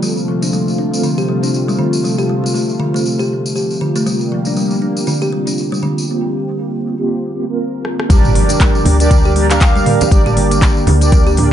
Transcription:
Already playing: F3
0.02 C3 G3 A3 C4 F4 A4, tambourine
0.17 tambourine
0.28 F3
0.42 D4, tambourine
0.53 G3, tambourine
0.68 tambourine
0.78 D4
0.93 A3 C4 F4 A4, tambourine
1.03 D3, tambourine
1.18 G4, tambourine
1.29 G3 A3 C4 F4 A4
1.43 D4, tambourine
1.54 tambourine
1.68 G3, tambourine
1.79 D3
1.93 tambourine
2.04 G3 A3 C4 F4 A4, tambourine
2.18 G4, tambourine
2.29 G3
2.44 A3, tambourine
2.54 A3, tambourine
2.69 tambourine
2.80 D3
2.94 A3 C4 F4 A4, tambourine
3.06 tambourine
3.19 G4, tambourine
3.31 A3 C4 F4 A4
3.46 tambourine
3.56 G4, tambourine
3.70 tambourine
3.81 D3
3.96 A3, tambourine
4.06 G3 A#3 C4 F4 G4, tambourine
4.21 tambourine
4.32 F3
4.45 D4, tambourine
4.56 G3, tambourine
4.71 tambourine
4.82 D4
4.97 A#3 C4 F4 G4, tambourine
5.07 D3, tambourine
5.22 G4, tambourine
5.33 G3 A#3 C4 F4
5.47 D4, tambourine
5.58 tambourine
5.72 G3, tambourine
5.83 D3
5.98 tambourine
6.09 A#3 C4 F4 G4
6.99 A#3 C4 F4 G4
7.34 A#3 C4 F4 G4
7.49 A#3 C4 F4 A#4
7.85 cross-stick
8.00 cross-stick
8.10 G1 D3 G3 A#3 D4 G4 A#4 D5, kick, closed hi-hat, tambourine, impact
8.24 mid tom, tambourine, muted conga
8.35 F3, open hi-hat, high conga
8.49 D4, closed hi-hat, tambourine
8.60 G3, kick, clap, closed hi-hat, muted conga, high conga
8.75 tambourine
8.85 D2 D4, open hi-hat, high conga, low conga
9.00 D4 G4 A#4 D5, closed hi-hat, tambourine
9.11 D3, kick, closed hi-hat, tambourine, muted conga
9.25 G4, tambourine
9.36 G3 D4 G4 A#4 D5, open hi-hat
9.50 D4 G4 A#4 F5, clap, closed hi-hat, tambourine, muted conga
9.61 kick, clap, closed hi-hat, tambourine
9.76 G3, tambourine
9.86 D3, mid tom, open hi-hat, muted conga
10.01 closed hi-hat, tambourine, low conga
10.11 G1 G3 D4 G4 A#4 D5, kick, closed hi-hat, tambourine
10.26 G4, mid tom, tambourine, muted conga
10.37 G3, open hi-hat, high conga
10.51 A#3, closed hi-hat, tambourine
10.62 A#3, kick, clap, closed hi-hat, tambourine, muted conga, high conga
10.77 tambourine
10.87 D2 D3, open hi-hat, high conga, low conga
11.01 A#3 D4 G4 A#4 D5, closed hi-hat, tambourine
11.12 kick, closed hi-hat, tambourine, muted conga, low conga
11.27 G4, tambourine
11.37 D4 G4 A#4 D5, mid tom, open hi-hat, low conga

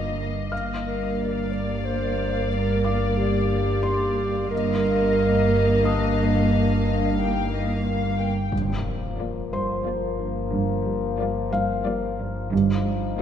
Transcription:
Already playing: G1 G2 A#3 F4 D#5 F5 D6
0.52 G1 G2 A#3 F5 F6
0.86 A#4
1.20 D5
1.52 D5
1.85 C5
2.51 A#4
2.84 F5 D6
3.17 G4
3.83 C6
4.51 G1 G2 A#3 A#4 D#5 F5
5.85 D4 D#6
6.52 D4
7.18 D#4 G5
7.51 D#5
7.85 F5
8.18 G5
8.51 G1 G2 F3 A#3, impact
8.86 G3
9.19 G3 A#3 F4 D5
9.53 G2 C5 C6
9.85 G3 A#3 F4 D5
10.18 G2
10.52 G1 G2
10.86 G3
11.19 G3 A#3 F4 D5
11.52 G2 F5
11.85 G3 A#3 F4 D5
12.19 G2
12.51 G1 G2 F3 D#4
12.86 G3

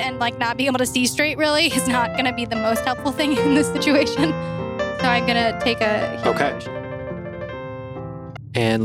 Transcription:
0.00 C3 C4 C5
0.42 C3
0.87 C3
1.28 C3
1.71 F2 C5
1.93 E5
2.14 A3 C4 F5
2.55 A3 C4 E5
2.76 D5
2.98 A3 C4
3.18 C5
3.37 F2 A#4
3.58 A#4
3.77 G3 A#3 D4 C5
3.97 A#4
4.16 E2 C5
4.58 G3 A#3 C4
4.79 D5
4.99 F2 C5
5.39 F3 A3 F4 F5
5.61 D5
5.81 A#2 E5
6.01 D5
6.23 F3 A#3 F4 E5
6.44 D5
6.66 C3 C5
6.75 D5
6.83 C5
6.91 D5
6.99 C5
7.07 F3 A3 F4 D5
7.17 C5
7.25 D5
7.33 C5
7.41 D5
7.49 C5
7.53 C3
7.95 E3 C4 G4

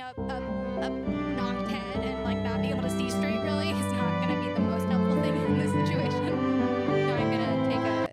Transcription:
0.16 C2 C5
0.46 G3 A3
0.63 B3
0.77 C4 G4 E5
1.06 B1 D4 G4 D5
1.36 G3 B3
1.65 A3 G4 D5
1.95 C2 G3 A4 E5
2.24 G2 G3
2.53 E3 G3
2.83 G3 E4 G4 E5
3.12 G3
3.28 A3
3.42 G2 G3
3.70 G2 B4 D5
3.99 E3 B3
4.14 F3
4.27 G3 D4 D5
4.57 F#2 A3 A4 C5
4.86 F#3 A3
5.15 E3 D4 D5
5.45 G2 D3 B4
5.73 D3 E3
6.02 D3 B3
6.31 C4 D4 G4 D5
6.59 B3
6.88 D3 G4
7.17 A2 E4 C5
7.45 E3 C4
7.74 C4 E4

